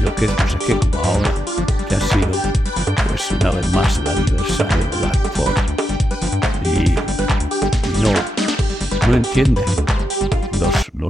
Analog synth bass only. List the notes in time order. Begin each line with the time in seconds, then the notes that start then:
0.17 G1
0.28 G1
0.50 D2
0.71 G1
1.04 G2
1.14 D2
1.36 G1
1.58 G1
1.90 G1
2.01 G1
2.22 D2
2.44 G1
2.76 G1
2.87 G2
3.09 G1
3.30 G1
3.63 G1
3.73 G1
3.95 D2
4.17 G1
4.49 G1
4.60 G2
4.81 G1
5.03 G1
5.35 G1
5.46 G1
5.68 D2
5.89 G1
6.22 G1
6.32 G2
6.54 G1
6.76 G1
7.08 G1
7.19 G1
7.40 D2
7.62 G1
7.94 G1
8.05 G1
8.81 G1
8.91 G1
9.13 D2
9.35 G1
9.67 G2
9.78 D2
9.99 G1
10.21 G1
10.53 G1
10.64 G1